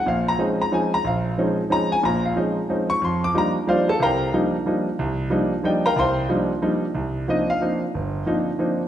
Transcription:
X:1
M:3/4
L:1/8
Q:"Swing" 1/4=183
K:Fphr
V:1 name="Grand piano"
f b z b a b | f z3 b a | b f z3 d' | c' =d' b z [Fc=df] [=A=a] |
[Bf=gb]2 z4 | z4 [=G=de=g] [Bfgb] | [cf=gc']2 z4 | [K:Cm] z2 e f2 z |
z6 |]
V:2 name="Grand piano"
[B,,,B,,]2 [F,A,CDE] z [F,A,CDE] z | B,,,2 [F,A,CDE] z [F,A,CDE] z | [B,,,B,,]2 [F,A,CDE] z [F,A,CDE] z | F,,2 [F,=G,B,=DE] z [F,G,B,DE] z |
[C,,C,]2 [F,=G,B,=DE] z [F,G,B,DE] z | C,,2 [F,=G,B,=DE] z [F,G,B,DE] z | C,,2 [F,=G,B,=DE] z [F,G,B,DE] z | [K:Cm] C,,2 [F,B,CDE] z [F,B,CDE] z |
G,,,2 [F,B,CDE] z [F,B,CDE] z |]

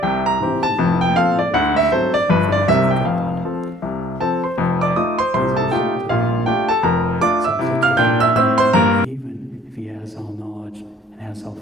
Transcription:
X:1
M:4/4
L:1/8
Q:"Swing" 1/4=159
K:F
V:1 name="Grand piano"
g b2 a2 g f d | ^f e c d =B d e g | f6 a [cc']- | [cc'] [dd'] [_e_e'] [cc'] [cc'] [Aa] [Gg]2 |
[Ff]2 [Gg] [Aa] [Bb]2 [dd'] [ee']- | [ee'] [ff'] [gg'] [ee'] [ee'] [cc'] [Bb]2 |]
V:2 name="Grand piano" clef=bass
[C,,C,]2 [E,CG]2 [F,,,F,,]2 [F,CA]2 | [D,,D,]2 [^F,CA]2 [G,,,G,,=F,DG]2 [C,,C,G,CB]2 | [F,,,F,,]2 [F,CA]2 [C,,C,]2 [F,CA]2 | [F,,,F,,]2 [A,_EF]2 [C,,C,]2 [A,EF]2 |
[B,,,B,,]2 [A,DF]2 [F,,,F,,]2 [A,DF]2 | [C,E]2 [B,,D]2 [A,,C]2 [G,,B,]2 |]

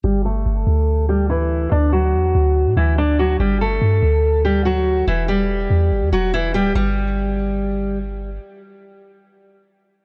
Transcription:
X:1
M:4/4
L:1/16
Q:1/4=143
K:Em
V:1 name="Steel-string acoustic guitar"
[G,G]2 [A,A]8 [G,G]2 [E,E]4 | [Dd]2 [F,F]8 [E,E]2 [Dd]2 [F,F]2 | [G,G]2 [A,A]8 [G,G]2 [F,F]4 | [E,E]2 [G,G]8 [F,F]2 [E,E]2 [G,G]2 |
G,12 z4 | z16 |]
V:2 name="808-style bass" clef=bass
G,,,4 G,,,2 D,,8- D,,2 | D,,4 E,,2 D,,3 A,, D,,6 | G,,,4 G,,2 D,,8- D,,2 | E,,,6 E,,2 G,,, E,, E,,,4 D,,,2 |
G,,,16 | z16 |]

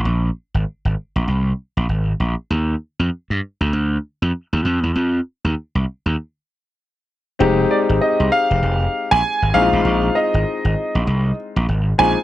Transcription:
X:1
M:4/4
L:1/16
Q:"Swing 16ths" 1/4=98
K:Fdor
V:1 name="Grand piano"
z16 | z16 | z16 | z2 d2 e2 f4- f a3 f2- |
f2 e8 z4 a2 |]
V:2 name="Grand piano"
z16 | z16 | z16 | [A,CEG]4 z8 z2 [A,CE=EF]2- |
[A,CE=EF]4 z8 z2 [A,C_EF]2 |]
V:3 name="Slap bass" clef=bass
B,,,2 z A,,, z A,,, z B,,, C,,2 z B,,, A,,,2 B,,, z | E,,2 z F,, z G,, z D,, D,,2 z F,, z E,, F,, =E,, | F,,2 z E,, z C,, z E,, z8 | F,,,2 z A,,, z C,, z F,,, F,,,2 z B,,, z A,,, B,,, =A,,, |
B,,,2 z A,,, z A,,, z B,,, C,,2 z B,,, A,,,2 B,,, z |]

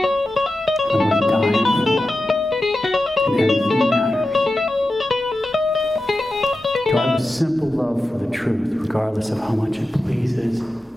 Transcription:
X:1
M:4/4
L:1/16
Q:1/4=139
K:G#phr
V:1 name="Clean electric guitar"
c2 A c e2 d c c A e c2 G c B- | B A B d2 d2 B G B F c d c B A | c2 A c e2 d c c A e c2 A c B- | B A B d2 d2 B G B G c d c B A |
E2 z12 z2 |]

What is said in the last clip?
and they're worth dying for, and everything matters. Do I have a simple love for the truth, regardless of how much it pleases